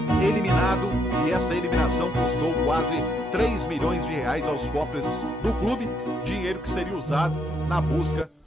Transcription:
0.00 0.46 F#4 medium
0.00 0.45 A#4 medium
0.00 0.46 A#4 soft
0.00 0.46 D#5 soft
0.07 0.16 D#2 medium
0.07 0.33 D#3 soft
0.07 0.28 D#4 medium
0.07 0.27 F#4 medium
0.26 0.37 D#2 medium
0.26 0.34 D#4 medium
0.31 0.39 D#4 medium
0.48 0.58 B1 medium
0.48 0.57 B2 medium
0.48 0.74 B2 medium
0.48 0.69 D#4 medium
0.48 0.68 F#4 medium
0.48 3.75 F#4 soft
0.48 3.75 B4 medium
0.48 3.77 B4 soft
0.48 3.75 D#5 medium
0.69 0.77 B2 soft
0.69 0.78 D#4 soft
0.69 0.80 D#4 soft
0.90 0.99 B1 soft
0.90 0.99 B2 soft
0.90 1.16 B2 medium
0.90 0.98 B3 soft
0.90 0.99 D#4 soft
1.09 1.19 B2 medium
1.09 1.31 D#4 medium
1.09 1.30 F#4 medium
1.28 1.40 B1 soft
1.28 1.39 B2 medium
1.28 1.40 D#4 soft
1.28 5.29 G#5 soft
1.33 1.57 B3 soft
1.51 1.59 B2 medium
1.51 1.59 B3 soft
1.51 1.61 D#4 soft
1.72 1.81 B1 medium
1.72 1.80 B2 soft
1.72 1.98 B2 medium
1.72 1.92 D#4 medium
1.72 1.92 F#4 medium
1.93 2.01 B2 soft
1.93 2.01 D#4 soft
1.93 2.02 D#4 soft
2.13 2.21 B1 medium
2.13 2.22 B2 medium
2.13 2.39 B2 soft
2.13 2.34 D#4 medium
2.13 2.34 F#4 medium
2.13 6.63 A5 soft
2.35 2.43 B2 soft
2.35 2.43 D#4 soft
2.35 2.44 D#4 soft
2.55 2.63 B1 soft
2.55 2.63 B2 soft
2.55 2.80 B2 soft
2.55 2.64 B3 soft
2.55 2.65 D#4 soft
2.75 2.83 B2 medium
2.75 2.96 D#4 soft
2.75 2.95 F#4 medium
2.95 3.04 B1 soft
2.95 3.22 B2 medium
2.95 3.05 B2 soft
2.95 3.03 D#4 soft
2.95 3.06 D#4 soft
3.17 3.25 B2 soft
3.17 3.25 B3 soft
3.17 3.26 D#4 soft
3.36 3.45 B1 soft
3.36 3.46 B2 soft
3.36 3.62 B2 soft
3.36 3.57 D#4 soft
3.36 3.56 F#4 soft
3.58 3.68 B2 soft
3.58 3.66 D#4 soft
3.58 3.67 D#4 soft
3.78 3.87 B1 soft
3.78 4.03 B2 soft
3.78 3.88 B2 soft
3.78 3.98 D#4 soft
3.78 7.04 F#4 soft
3.78 3.98 F#4 soft
3.78 7.03 B4 soft
3.78 6.84 B4 soft
3.78 7.04 D#5 soft
3.99 4.09 B2 soft
3.99 4.07 D#4 soft
3.99 4.08 D#4 soft
4.20 4.28 B1 soft
4.20 4.45 B2 soft
4.20 4.29 B2 soft
4.20 4.28 B3 soft
4.20 4.28 D#4 soft
4.40 4.48 B2 soft
4.40 4.60 D#4 soft
4.40 4.60 F#4 soft
4.60 4.68 B1 soft
4.60 4.69 B2 soft
4.60 4.86 B3 soft
4.60 4.68 D#4 soft
4.60 4.70 D#4 soft
4.81 4.89 B2 soft
4.81 4.90 B3 soft
4.81 4.90 D#4 soft
5.01 5.09 B1 soft
5.01 5.09 B2 soft
5.01 5.27 B2 soft
5.01 5.21 D#4 soft
5.01 5.22 F#4 soft
5.22 5.30 B2 soft
5.22 5.30 D#4 soft
5.22 5.31 D#4 soft
5.29 6.61 G5 soft
5.41 5.51 B1 soft
5.41 5.49 B2 soft
5.41 5.68 B2 soft
5.41 5.62 D#4 soft
5.41 5.62 F#4 soft
5.62 5.70 B2 soft
5.62 5.71 D#4 soft
5.62 5.73 D#4 soft
5.83 5.91 B1 soft
5.83 5.92 B2 soft
5.83 6.09 B2 soft
5.83 5.92 B3 soft
5.83 5.93 D#4 soft
6.05 6.13 B2 soft
6.05 6.25 D#4 soft
6.05 6.24 F#4 soft
6.25 6.33 B1 soft
6.25 6.50 B2 soft
6.25 6.35 B2 soft
6.25 6.34 D#4 soft
6.25 6.35 D#4 soft
6.46 6.55 B2 soft
6.46 6.56 B3 soft
6.46 6.54 D#4 soft
6.65 6.73 B1 soft
6.65 6.91 B2 soft
6.65 6.75 B2 soft
6.65 6.86 D#4 soft
6.65 6.87 F#4 soft
6.87 6.96 B2 soft
6.87 6.95 D#4 soft
6.87 6.97 D#4 soft
7.07 8.21 D#2 soft
7.07 7.32 D#3 medium
7.07 8.21 D#3 soft
7.07 8.21 D#4 soft
7.07 8.21 F#4 soft
7.07 8.21 A#4 medium
7.07 8.21 A#4 soft
7.07 8.21 D#5 soft
7.07 triangle soft
7.49 7.74 D#3 soft
7.90 8.14 D#4 soft

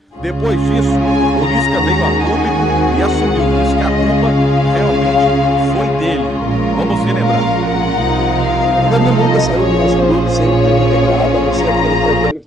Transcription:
0.15 1.79 C#2 soft
0.15 1.79 C#3 soft
0.15 6.45 G#3 soft
0.15 2.59 C#4 soft
0.15 1.79 F4 soft
0.15 6.44 G#4 soft
1.02 1.40 G#5 soft
1.44 2.25 A#5 medium
1.83 3.41 D#2 soft
1.83 3.41 D#3 soft
1.83 3.41 F#4 soft
2.24 3.02 G#5 soft
2.63 3.40 C4 soft
3.01 3.40 F#5 soft
3.39 6.45 C#2 soft
3.39 6.45 C#3 soft
3.39 8.02 C#4 soft
3.39 9.54 F4 soft
3.39 3.80 F5 soft
3.80 4.18 D#5 soft
4.19 6.12 F5 medium
6.48 7.99 A#1 soft
6.48 7.99 A#2 soft
6.48 7.99 G#3 soft
6.48 8.77 A#4 soft
7.24 7.60 F5 soft
7.65 8.43 F#5 soft
8.01 9.59 C2 soft
8.01 9.59 C3 soft
8.01 12.31 F3 soft
8.01 9.56 D#4 soft
8.42 9.20 F5 soft
8.82 9.59 A4 soft
9.20 9.59 D#5 medium
9.58 12.31 A#1 soft
9.58 12.31 A#2 soft
9.58 12.31 C#4 soft
9.58 12.31 F4 soft
9.58 12.31 G#4 soft
9.58 9.98 C#5 medium
9.99 10.37 C5 soft
10.39 11.60 C#5 medium
11.59 12.31 A#5 medium

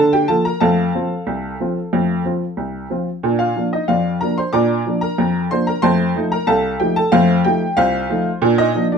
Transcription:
0.00 0.24 D3 medium
0.00 0.12 A4 medium
0.00 0.13 A5 loud
0.13 0.28 G4 medium
0.13 0.29 G5 loud
0.28 0.46 F3 medium
0.28 0.47 A#3 medium
0.28 0.47 F4 medium
0.28 0.44 A4 medium
0.28 0.44 A5 loud
0.45 0.61 A#4 medium
0.45 0.61 A#5 loud
0.60 0.89 F2 loud
0.60 0.80 A3 medium
0.60 2.54 A4 medium
0.60 2.54 F5 medium
0.60 2.18 A5 loud
0.94 1.12 F3 medium
0.94 1.13 C4 medium
0.94 1.13 F4 medium
1.27 1.54 C2 medium
1.60 1.78 F3 medium
1.60 1.78 C4 medium
1.60 1.79 F4 medium
1.93 2.20 F2 medium
1.93 2.12 A3 medium
2.25 2.43 F3 medium
2.25 2.43 C4 medium
2.25 2.44 F4 medium
2.57 2.85 C2 medium
2.90 3.08 F3 soft
2.90 3.08 C4 medium
2.90 3.09 F4 medium
3.23 3.51 A#2 medium
3.23 3.42 D4 medium
3.39 3.70 F4 medium
3.39 3.65 F5 medium
3.56 3.74 F3 soft
3.56 3.74 A#3 medium
3.56 3.74 D4 medium
3.73 3.88 D#4 medium
3.73 3.89 D#5 medium
3.88 4.16 F2 medium
3.88 4.19 F4 medium
3.88 4.19 D5 medium
3.88 4.14 F5 medium
4.21 4.39 F3 soft
4.21 4.39 A#3 medium
4.21 4.39 D4 medium
4.21 4.36 A#4 medium
4.21 4.37 A#5 loud
4.38 4.53 C5 medium
4.38 4.53 C6 loud
4.53 4.81 A#2 loud
4.53 4.73 D4 medium
4.53 4.99 D5 medium
4.53 4.99 A#5 medium
4.53 4.92 D6 loud
4.86 5.04 F3 medium
4.86 5.04 A#3 medium
4.86 5.05 D4 medium
5.01 5.48 A#4 medium
5.01 5.40 A#5 loud
5.18 5.46 F2 medium
5.51 5.69 F3 medium
5.51 5.69 A#3 medium
5.51 5.69 D4 medium
5.51 5.66 C5 medium
5.51 5.67 C6 loud
5.67 5.83 A#4 medium
5.67 5.83 A#5 loud
5.82 6.11 F2 loud
5.82 6.02 A3 medium
5.82 6.29 C5 medium
5.82 6.28 A5 medium
5.82 6.21 C6 loud
6.16 6.33 F3 medium
6.16 6.34 A3 medium
6.16 6.34 D#4 medium
6.32 6.47 A#4 medium
6.32 6.48 A#5 loud
6.47 6.75 C2 loud
6.47 6.78 A4 medium
6.47 6.78 F5 medium
6.47 6.73 A5 loud
6.80 6.98 F3 medium
6.80 6.98 A3 medium
6.80 6.98 D#4 medium
6.80 6.95 G4 medium
6.80 6.96 G5 loud
6.96 7.12 A4 medium
6.96 7.13 A5 loud
7.12 7.40 F2 loud
7.12 7.32 A3 medium
7.12 7.43 F4 medium
7.12 7.43 C5 medium
7.12 7.38 F5 loud
7.44 7.63 F3 medium
7.44 7.63 A3 medium
7.44 7.64 D#4 medium
7.44 7.76 G4 medium
7.44 7.76 G5 loud
7.77 8.05 C2 loud
7.77 8.39 F4 medium
7.77 8.39 C5 medium
7.77 8.29 F5 loud
8.10 8.28 F3 medium
8.10 8.28 A3 medium
8.10 8.28 D#4 medium
8.42 8.70 A#2 loud
8.42 8.61 D4 medium
8.58 8.89 D#4 medium
8.58 8.84 D#5 loud
8.75 8.93 F3 medium
8.75 8.94 A#3 medium
8.75 8.92 D4 medium
8.92 8.98 D4 medium
8.92 8.98 D5 medium

